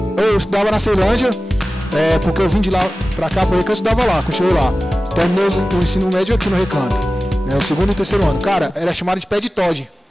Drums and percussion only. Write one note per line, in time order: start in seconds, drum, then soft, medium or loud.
1.02 kick medium
1.02 closed hi-hat medium
1.21 closed hi-hat soft
1.32 closed hi-hat medium
1.51 kick medium
1.51 closed hi-hat medium
1.62 snare loud
1.62 clap medium
1.62 closed hi-hat medium
1.81 closed hi-hat medium
1.92 closed hi-hat medium
2.11 kick medium
2.11 closed hi-hat medium
2.22 closed hi-hat medium
2.41 closed hi-hat soft
2.52 kick loud
2.52 closed hi-hat medium
2.71 closed hi-hat soft
2.81 snare loud
2.81 clap medium
2.81 closed hi-hat medium
3.01 kick medium
3.01 closed hi-hat medium
3.12 closed hi-hat medium
3.31 snare medium
3.31 closed hi-hat medium
3.42 kick medium
3.42 closed hi-hat medium
3.61 closed hi-hat medium
3.72 closed hi-hat medium
3.91 kick medium
3.91 closed hi-hat medium
4.02 snare loud
4.02 clap medium
4.02 closed hi-hat medium
4.21 closed hi-hat medium
4.32 closed hi-hat medium
4.51 kick medium
4.51 closed hi-hat medium
4.62 kick loud
4.62 closed hi-hat medium
4.81 closed hi-hat soft
4.92 kick loud
4.92 closed hi-hat medium
5.11 closed hi-hat soft
5.21 snare medium
5.21 clap medium
5.21 closed hi-hat medium
5.41 closed hi-hat medium
5.51 closed hi-hat medium
5.71 snare medium
5.71 closed hi-hat medium
5.82 kick loud
5.82 closed hi-hat medium
6.01 closed hi-hat soft
6.12 closed hi-hat medium
6.31 kick medium
6.31 closed hi-hat medium
6.42 snare loud
6.42 clap medium
6.42 closed hi-hat medium
6.61 closed hi-hat medium
6.72 closed hi-hat medium
6.91 kick medium
6.91 closed hi-hat medium
7.02 closed hi-hat medium
7.21 closed hi-hat soft
7.32 kick loud
7.32 closed hi-hat medium
7.51 closed hi-hat medium
7.61 snare loud
7.61 clap medium
7.61 closed hi-hat medium
7.81 kick loud
7.81 closed hi-hat medium
7.91 closed hi-hat medium
8.11 snare medium
8.11 closed hi-hat medium
8.22 kick medium
8.22 closed hi-hat medium
8.41 closed hi-hat medium
8.52 closed hi-hat medium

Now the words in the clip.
Eu, eu estudava na Ceilândia, é, porque eu vim de lá para cá, para o Recanto, estudava lá, continuei lá. Terminei o ensino médio aqui no Recanto. Né, o segundo e terceiro ano. Cara, era chamado de pé de Todd.